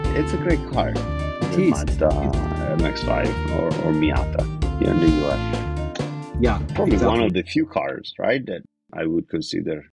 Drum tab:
CC |------------------------------|------------------------------|------------------------------|x-----------------------------|
HH |x--x--x--x--x--x--x--x--x--x--|x--x--x--x--x--x--x--x--x--x--|x--x--x--x--x--x--x--x--------|------------------------------|
SD |---o--o-----o-----o--o--------|---------o--o-----o-----------|------o-----o-----o-----o-----|------------------------------|
T2 |------------------------------|------------------------------|--------------------------o---|------------------------------|
FT |------------------------------|------------------------------|----------------------------o-|------------------------------|
BD |o-----o-----------------o--o--|o-----o-----------------o--o--|o-----o-----------------o-----|o-----------------------------|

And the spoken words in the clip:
It's a great car. It the is. Mazda MX-5 or, or Miata here in the US. Yeah, Probably one of the few cars, right, that I would consider.